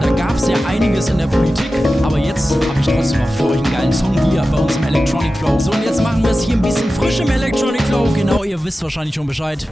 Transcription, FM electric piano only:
0.03 A#3 C#4 G#4 C5
0.42 A#3 C#4 G#4 C5
0.80 A#3 C#4 G#4 D#5
1.32 A#3 C#4 G#4 C5
1.72 A#3 C#4 G#4 C5
1.84 B3 D#4 E4 C#5
2.50 B3 D#4 E4 A#4
2.87 B3 D#4 E4 C#5
3.39 B3 D#4 E4 G#4
3.78 B3 D#4 E4 C#5
4.16 B3 D#4 E4 D#5
4.57 B3 D#4 E4 C#5
4.94 B3 D#4 E4 C#5 B5
5.21 A#5
5.46 B3 D#4 E4 C#5 G#5
5.72 E5
5.86 B3 D#4 E4 C#5
5.98 E5
6.24 A#3 C#4 G#4 C5
6.63 A#3 C#4 G#4 D#5
7.01 A#3 C#4 G#4 C5
7.52 A#3 C#4 G#4 C5
7.91 A#3 C#4 G#4 C#5
8.30 A#3 C#4 G#4 C5

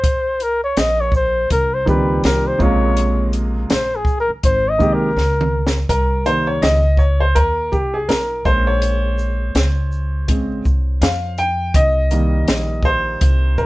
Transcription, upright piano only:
1.85 A#2 D#3 G3 C4 G4
2.58 C3 C#3 G#3 A#3 F4
4.78 D#3 G#3 A#3 C4 G4
5.89 A#4
6.26 D#3 G3 A#3 C5
6.47 C#5
6.62 D#5
6.99 C#5
7.20 C5
7.35 A#4
7.72 G4
7.94 G#4
8.09 A#4
8.45 G#3 C#4 C5
8.67 C#5
10.28 C#3 G#3 C4
11.02 F5
11.39 G5
11.76 D#5
12.11 D#3 G3 A#3
12.85 C5
13.58 A#4

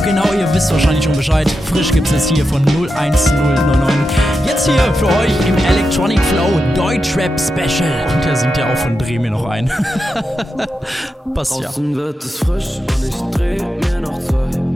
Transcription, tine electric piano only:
Already playing: F3 F#3 G#3 C#4 D#5 F5 F#5
0.03 F#5
0.24 D#5
0.43 C#5
1.73 F3 C4 D#4
2.90 F5
2.95 D#5
3.26 F5
3.56 F3 C4 D#4 C5
4.17 D#5
4.47 C#5
4.68 C5
4.89 A#4
5.08 F#3 C#4 F4 G#4
5.30 F#4
5.66 D#3 C#4 F#4
5.71 D#5
6.14 D#3 C#4 F#4
6.19 D#5

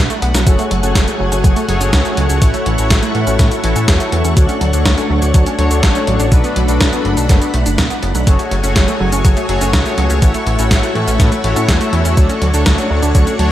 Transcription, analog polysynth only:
0.47 F#4 G#4 A4 C#5
0.83 F#4 G#4 A4 C#5
1.69 F#4 G#4 A4 C#5
2.42 E4 F#4 A4 C#5
2.78 E4 F#4 A4 C#5
3.64 E4 F#4 A4 C#5
4.37 D4 F#4 A4 C#5
4.73 D4 F#4 A4 C#5
5.59 D4 F#4 A4 C#5
6.32 D4 F#4 A4 B4
6.68 D4 F#4 A4 B4
8.27 F#4 G#4 A4 C#5
8.64 F#4 G#4 A4 C#5
9.49 F#4 G#4 A4 C#5
10.22 E4 F#4 A4 C#5
10.59 E4 F#4 A4 C#5
11.44 E4 F#4 A4 C#5
12.17 D4 F#4 A4 C#5
12.54 D4 F#4 A4 C#5
13.39 D4 F#4 A4 C#5

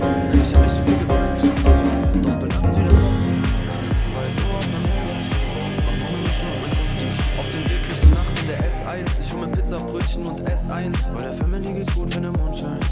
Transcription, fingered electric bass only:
0.02 F2
0.33 E2
0.55 D#2
1.09 C2
1.66 C#2
2.02 D#2
2.27 F2
2.90 G#1

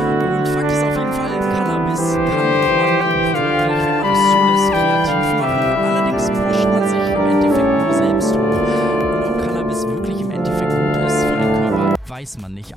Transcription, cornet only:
1.97 C5
3.01 G5
3.34 F5
3.69 A5
4.03 B5
4.72 G5
5.07 F5
5.42 E5
6.12 D5
6.19 E5
6.26 D5
6.81 D5
7.51 C#5
8.22 D5
10.33 F5
11.71 E5

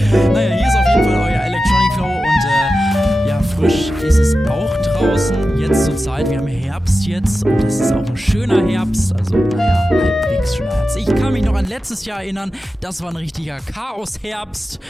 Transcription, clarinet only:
0.29 C#5
0.51 E5
0.63 G5
0.85 F5
0.98 F#5
1.54 A#5
1.68 B5
1.90 D#5
2.03 F#5
2.24 A#5
2.38 G#5
2.49 A#5
2.62 G#5
2.73 G5
2.94 D5
4.00 A#4
4.13 A#4
4.35 C5
4.46 D5
5.03 C5
5.15 A#4
5.37 G4
9.59 F5
9.92 D#5
10.27 C#5
10.40 B4
10.61 D5

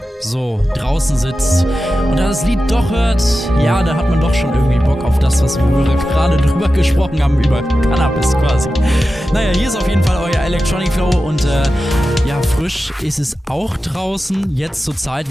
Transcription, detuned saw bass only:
0.59 F1
0.85 F1
0.98 F1
1.12 F1
1.38 F1
1.51 F2
1.64 F1
1.91 F1
2.04 F1
2.17 F1
2.43 F1
2.56 F1
2.70 A#1
2.96 A#1
3.09 A#1
3.22 A#1
3.49 A#1
3.62 A#2
3.75 A#1
4.01 A#1
4.14 A#1
4.28 A#1
4.54 A#1
4.67 A#1
4.80 C#2
5.06 C#2
5.20 C#2
5.33 C#2
5.59 C#2
5.72 G#1
5.86 C#2
6.12 C#2
6.25 C#2
6.38 C#2
6.65 C#2
6.78 C#2
6.91 C2
7.17 C2
7.30 C2
7.44 C2
7.70 C2
7.83 G1
7.96 C2
8.22 C2
8.36 C2
8.49 C2
8.75 C2
8.88 C2
9.02 F1
9.28 F1
9.41 F1
9.54 F1
9.80 F1
9.93 F2
10.07 F1
10.33 F1
10.46 F1
10.59 F1
10.86 F1
10.99 F1
11.12 A#1
11.38 A#1
11.51 A#1
11.64 A#1
11.91 A#1
12.04 A#2
12.17 A#1
12.43 A#1
12.57 A#1

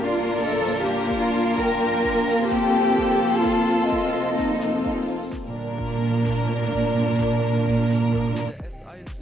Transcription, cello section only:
0.04 F4
0.41 A4
0.79 G4
1.19 F4
1.59 A#4
2.45 G4
3.35 F4
4.35 D#4
5.49 A#2

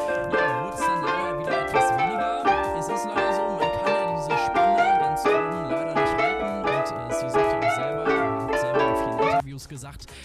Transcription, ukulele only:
0.08 D4 F4 C5
0.32 D4 F4 A4 C5
0.78 D4 C5
1.03 D4 F4 A4 C5
1.47 D4 F4 C5
1.74 D4 F4 A4 C5
2.18 D4 F4 C5
2.45 D4 F4 G4 A#4
2.89 D4 F4 A#4
3.16 D4 F4 G4 A#4
3.59 D4 F4 A#4
3.85 D4 F4 G4 A#4
4.30 D4 F4 A#4
4.54 D4 F4 G4 A#4
4.99 D4 F4 A#4
5.25 D4 E4 G#4 B4
5.69 D4 E4 B4
5.95 D4 E4 G#4 B4
6.39 D4 E4 B4
6.64 D4 E4 G#4 B4
7.10 D4 E4 B4
7.34 D4 E4 G#4 B4
7.78 D4 E4 B4
8.05 C#4 E4 G4 A4
8.48 A4
8.74 C#4 E4 G4 A4
9.18 C#4 A4

